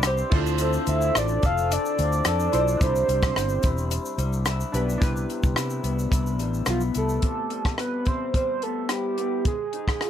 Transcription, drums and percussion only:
0.03 cross-stick, closed hi-hat, shaker
0.18 shaker
0.31 kick, crash
0.46 shaker
0.58 closed hi-hat, shaker
0.73 shaker
0.87 closed hi-hat, shaker
1.01 shaker
1.15 cross-stick, closed hi-hat, shaker
1.28 shaker
1.43 kick, closed hi-hat, shaker
1.58 shaker
1.72 closed hi-hat, shaker
1.85 shaker
1.99 closed hi-hat, shaker
2.12 shaker
2.25 cross-stick, closed hi-hat, shaker
2.40 shaker
2.53 closed hi-hat, shaker
2.68 shaker
2.81 kick, closed hi-hat, shaker
2.96 shaker
3.09 closed hi-hat, shaker
3.23 kick, cross-stick, shaker
3.36 cross-stick, closed hi-hat, shaker
3.49 shaker
3.63 kick, closed hi-hat, shaker
3.78 shaker
3.91 closed hi-hat, shaker
4.06 shaker
4.19 closed hi-hat, shaker
4.33 shaker
4.46 cross-stick, closed hi-hat, shaker
4.60 shaker
4.74 closed hi-hat, shaker
4.89 shaker
5.02 kick, closed hi-hat, shaker
5.17 shaker
5.30 closed hi-hat, shaker
5.43 kick, shaker
5.56 cross-stick, closed hi-hat, shaker
5.70 shaker
5.84 closed hi-hat, shaker
5.99 shaker
6.12 kick, closed hi-hat, shaker
6.26 shaker
6.39 closed hi-hat, shaker
6.54 shaker
6.66 cross-stick, closed hi-hat, shaker
6.81 shaker
6.95 closed hi-hat, shaker
7.09 shaker
7.22 kick, closed hi-hat
7.50 closed hi-hat
7.65 kick, cross-stick
7.78 cross-stick, closed hi-hat
8.05 kick, closed hi-hat
8.34 kick, closed hi-hat
8.62 closed hi-hat
8.89 cross-stick, closed hi-hat
9.18 closed hi-hat
9.45 kick, closed hi-hat
9.73 closed hi-hat
9.88 kick, cross-stick
10.01 cross-stick, closed hi-hat

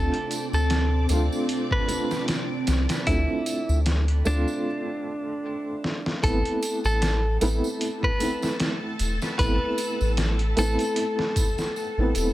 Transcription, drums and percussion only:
0.14 closed hi-hat
0.31 closed hi-hat, tambourine
0.53 tambourine
0.70 snare, closed hi-hat, tambourine
1.09 closed hi-hat, tambourine
1.32 tambourine
1.49 closed hi-hat, tambourine
1.71 kick
1.89 closed hi-hat, tambourine
2.11 snare, tambourine
2.28 snare, closed hi-hat, tambourine
2.67 snare, closed hi-hat, tambourine
2.89 snare, closed hi-hat, tambourine
3.07 kick, closed hi-hat, tambourine
3.46 closed hi-hat, tambourine
3.69 tambourine
3.86 snare, closed hi-hat, tambourine
4.08 closed hi-hat
4.25 tambourine
4.48 tambourine
5.84 snare
6.06 snare
6.23 kick, closed hi-hat, tambourine
6.45 closed hi-hat
6.62 closed hi-hat, tambourine
6.85 tambourine
7.02 snare, closed hi-hat, tambourine
7.41 closed hi-hat, tambourine
7.64 tambourine
7.81 closed hi-hat, tambourine
8.03 kick
8.20 closed hi-hat, tambourine
8.42 snare, tambourine
8.60 snare, closed hi-hat, tambourine
8.99 closed hi-hat, tambourine
9.22 snare, tambourine
9.39 kick, closed hi-hat, tambourine
9.78 closed hi-hat, tambourine
10.01 tambourine
10.17 snare, closed hi-hat, tambourine
10.39 closed hi-hat
10.57 closed hi-hat, tambourine
10.79 closed hi-hat, tambourine
10.96 closed hi-hat, tambourine
11.19 snare
11.36 kick, closed hi-hat, tambourine
11.58 snare, tambourine
11.76 tambourine
12.15 closed hi-hat, tambourine

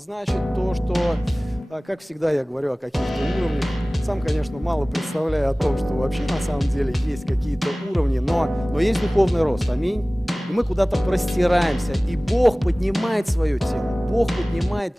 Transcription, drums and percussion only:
0.28 kick, closed hi-hat
0.95 snare, closed hi-hat
1.27 kick, closed hi-hat
2.95 kick, closed hi-hat, crash
3.62 snare, closed hi-hat
3.94 kick, closed hi-hat
4.28 kick, closed hi-hat
4.95 snare, closed hi-hat
5.61 kick, closed hi-hat
6.14 snare
6.28 snare, closed hi-hat
6.61 kick, closed hi-hat
6.94 kick, closed hi-hat
7.28 kick
7.62 snare, closed hi-hat
7.95 kick
8.28 kick, closed hi-hat
8.95 snare, closed hi-hat
9.27 kick, closed hi-hat
9.61 kick, closed hi-hat
10.28 snare, closed hi-hat
10.95 kick, closed hi-hat
11.28 closed hi-hat
11.48 snare
11.62 snare, closed hi-hat
11.94 kick, closed hi-hat
12.28 kick, closed hi-hat
12.62 kick
12.95 snare, closed hi-hat
13.28 kick
13.61 kick, closed hi-hat
14.28 snare, closed hi-hat
14.61 kick, closed hi-hat

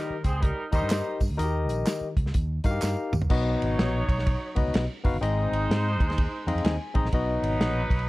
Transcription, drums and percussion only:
0.24 kick, closed hi-hat, tambourine
0.42 kick, closed hi-hat
0.72 kick, closed hi-hat, tambourine
0.90 snare, clap, closed hi-hat, tambourine
1.20 kick, open hi-hat, tambourine
1.39 closed hi-hat, tambourine
1.69 closed hi-hat, tambourine
1.86 snare, clap, closed hi-hat, tambourine
2.17 kick, closed hi-hat
2.26 snare
2.34 kick, closed hi-hat, tambourine
2.64 kick, closed hi-hat, tambourine
2.82 snare, clap, tambourine
3.13 mid tom, tambourine
3.22 floor tom
3.30 kick, crash
3.62 ride
3.79 snare, ride
4.09 kick, ride
4.19 snare
4.27 kick, ride
4.56 kick, ride
4.74 snare, ride
5.05 kick, open hi-hat, ride
5.23 hi-hat pedal, ride
5.53 ride
5.71 snare, ride
6.00 kick, ride
6.10 snare, ride
6.18 kick, ride
6.48 ride
6.58 ride
6.65 snare, ride
6.95 kick, ride
7.05 snare
7.12 kick, ride
7.44 ride
7.61 snare, ride
7.90 kick, ride
7.99 ride

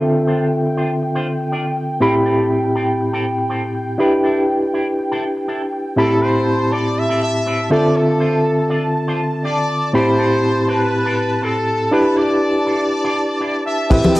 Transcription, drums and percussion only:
13.91 kick, closed hi-hat, crash, maracas
14.03 high conga, maracas
14.15 open hi-hat, muted conga, maracas

